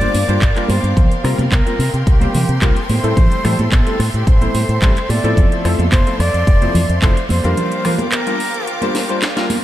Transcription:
Already playing: string section A#4 F5 G5 D6, flute D5
0.01 electric grand piano G3 A#3 D4 F4 C5, closed hi-hat, high conga
0.14 fingered electric bass G2, open hi-hat
0.28 fingered electric bass G2, electric grand piano G3 A#3 D4 F4 C5, closed hi-hat
0.42 fingered electric bass G1, kick, clap, closed hi-hat
0.55 electric grand piano G3 A#3 D4 F4 A#4, clap, closed hi-hat
0.69 fingered electric bass G2, flute C5, open hi-hat, high conga
0.83 fingered electric bass G2, closed hi-hat
0.97 fingered electric bass C2, string section C6, kick, closed hi-hat, low conga
1.12 closed hi-hat
1.24 fingered electric bass C3, electric grand piano G3 A#3 C4 F4 A#4, cross-stick, open hi-hat
1.38 fingered electric bass C3, closed hi-hat, high conga
1.52 fingered electric bass C2, flute A#4, kick, cross-stick, clap, closed hi-hat
1.66 electric grand piano G3 A#3 C4 F4 A#4, closed hi-hat
1.79 fingered electric bass C3, open hi-hat
1.94 fingered electric bass C3, flute G4, closed hi-hat
2.07 fingered electric bass C2, flute G4, kick, closed hi-hat
2.21 electric grand piano G3 A#3 C4 F4 C5, closed hi-hat, high conga
2.34 fingered electric bass C3, open hi-hat, low conga
2.49 fingered electric bass C3, closed hi-hat
2.62 fingered electric bass C2, electric grand piano G3 A#3 C4 F4 A#4, kick, clap, closed hi-hat
2.77 closed hi-hat
2.89 fingered electric bass A2, string section A4 E5, flute C5, open hi-hat, high conga
3.03 fingered electric bass A2, electric grand piano G3 A3 C4 E4 A4, closed hi-hat
3.17 fingered electric bass A1, kick, closed hi-hat, low conga
3.32 closed hi-hat
3.44 fingered electric bass A2, electric grand piano G3 A3 C4 E4 A4, cross-stick, open hi-hat, low conga
3.59 fingered electric bass A2, closed hi-hat, high conga
3.72 fingered electric bass A1, flute A4, kick, cross-stick, clap, closed hi-hat
3.86 electric grand piano G3 A3 C4 E4 A4, closed hi-hat
3.99 fingered electric bass A2, cross-stick, open hi-hat
4.14 fingered electric bass A2, flute G4, closed hi-hat
4.27 fingered electric bass A1, flute C5, kick, closed hi-hat
4.41 electric grand piano G3 A3 C4 E4 C5, closed hi-hat, high conga
4.55 fingered electric bass A2, open hi-hat
4.69 fingered electric bass A2, closed hi-hat
4.82 fingered electric bass A1, electric grand piano G3 A3 C4 E4 A4, kick, clap, closed hi-hat
4.96 clap, closed hi-hat
5.09 fingered electric bass A2, flute D5, open hi-hat, high conga
5.24 fingered electric bass A2, electric grand piano F3 A3 C4 E4 A4, closed hi-hat
5.37 fingered electric bass F1, string section F5 C6, kick, closed hi-hat, low conga
5.52 closed hi-hat
5.65 fingered electric bass F2, electric grand piano F3 A3 C4 E4 A4, cross-stick, open hi-hat
5.79 fingered electric bass F2, closed hi-hat, high conga
5.92 fingered electric bass F1, flute C5, kick, cross-stick, clap, closed hi-hat
6.06 electric grand piano F3 A3 C4 E4 A4, closed hi-hat
6.19 fingered electric bass F2, flute D5, cross-stick, open hi-hat
6.34 fingered electric bass F2, closed hi-hat
6.47 fingered electric bass F1, kick, closed hi-hat
6.61 electric grand piano F3 A3 C4 E4 C5, closed hi-hat, high conga
6.74 fingered electric bass F2, open hi-hat, low conga
6.89 fingered electric bass F2, closed hi-hat
7.02 fingered electric bass F1, electric grand piano F3 A3 C4 E4 A4, flute C5, kick, clap, closed hi-hat
7.17 closed hi-hat
7.29 fingered electric bass F2, flute C5, open hi-hat, high conga
7.44 fingered electric bass F2, electric grand piano G3 A#3 D4 F4 A#4, closed hi-hat
7.57 string section A#4 F5 G5 D6, closed hi-hat, low conga
7.72 closed hi-hat
7.85 electric grand piano G3 A#3 D4 F4 A#4, cross-stick, open hi-hat, low conga
7.99 closed hi-hat, high conga
8.12 flute A#4, cross-stick, clap, closed hi-hat
8.26 electric grand piano G3 A#3 D4 F4 A#4, closed hi-hat
8.40 open hi-hat
8.54 closed hi-hat
8.67 flute F4, closed hi-hat
8.81 electric grand piano G3 A#3 D4 F4 C5, closed hi-hat, high conga
8.95 snare, open hi-hat
9.09 electric grand piano G3 A#3 D4 F4 C5, closed hi-hat
9.22 snare, clap, closed hi-hat
9.36 electric grand piano G3 A#3 D4 F4 A#4, snare, closed hi-hat
9.50 open hi-hat, high conga

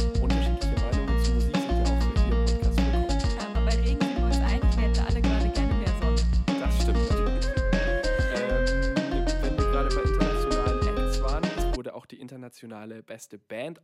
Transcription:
Already playing: five-string banjo A#3
0.14 sub bass A#1, kick, shaker
0.30 five-string banjo C#4, snare, shaker
0.46 five-string banjo F4
0.61 sub bass G#1, five-string banjo C#4, shaker
0.77 five-string banjo A#3, kick, shaker
0.92 five-string banjo G#3, kick, shaker
1.08 sub bass A#1, five-string banjo A#3
1.24 shaker
1.40 shaker
1.54 five-string banjo C#4, snare, shaker
1.69 sub bass A#1, five-string banjo F4
1.85 five-string banjo C#4, shaker
2.00 five-string banjo A#3, shaker
2.16 sub bass A#1, five-string banjo G#3, kick, shaker
2.31 five-string banjo A#3
2.47 shaker
2.62 sub bass A#1, kick, shaker
2.78 five-string banjo C#4, snare, shaker
2.93 five-string banjo F4
3.09 sub bass G#1, five-string banjo C#4, shaker
3.19 shaker
3.24 five-string banjo A#3, kick, shaker
3.29 shaker
3.40 five-string banjo G#3, shaker
3.55 sub bass A#1, five-string banjo A#3
3.70 shaker
3.86 shaker
4.00 five-string banjo C#4, snare, shaker
4.16 sub bass A#1, five-string banjo F4
4.30 five-string banjo C#4, shaker
4.46 five-string banjo A#3, shaker
4.62 sub bass A#1, five-string banjo G#3, kick
4.71 shaker
4.78 five-string banjo A#3
4.94 shaker
5.09 sub bass A#1, kick, shaker
5.24 five-string banjo C#4, snare, shaker
5.40 five-string banjo F4, shaker
5.55 sub bass G#1, five-string banjo C#4, shaker
5.71 five-string banjo A#3, kick
5.86 five-string banjo G#3, kick, shaker
6.02 sub bass A#1, five-string banjo A#3
6.17 shaker
6.33 kick, shaker
6.48 five-string banjo C#4, snare, shaker
6.64 sub bass A#1, five-string banjo G#3
6.80 five-string banjo F4, shaker
6.95 five-string banjo A#3, shaker
6.99 shaker
7.02 shaker
7.06 shaker
7.10 sub bass F1, five-string banjo G#3, clarinet G#4, kick, shaker
7.26 five-string banjo C4
7.42 clarinet C5, shaker
7.48 clarinet C#5
7.54 sub bass F1, clarinet C5, kick, shaker
7.72 five-string banjo D#4, clarinet C#5, snare, shaker
7.87 five-string banjo F4
8.03 sub bass D#1, five-string banjo D#4, clarinet C5, shaker
8.19 five-string banjo C4, kick, shaker
8.35 five-string banjo G#3, clarinet C5, shaker
8.49 sub bass F1, five-string banjo C4
8.67 shaker
8.82 shaker
8.96 five-string banjo D#4, snare, shaker
9.11 sub bass F1, five-string banjo F4
9.27 five-string banjo D#4, shaker
9.43 five-string banjo C4, shaker
9.58 sub bass F1, five-string banjo G#3, clarinet G#4, kick, shaker
9.73 five-string banjo C4
9.89 clarinet G4, shaker
10.05 sub bass F1, kick, shaker
10.18 five-string banjo D#4, clarinet G#4, snare, shaker
10.35 five-string banjo F4
10.51 sub bass D#1, five-string banjo D#4, shaker
10.66 five-string banjo C4, kick, shaker
10.82 five-string banjo G#3, kick, shaker
10.96 sub bass F1, five-string banjo C4
11.13 shaker
11.28 shaker
11.43 five-string banjo D#4, snare, shaker
11.58 sub bass F1, five-string banjo F4
11.73 five-string banjo D#4, shaker

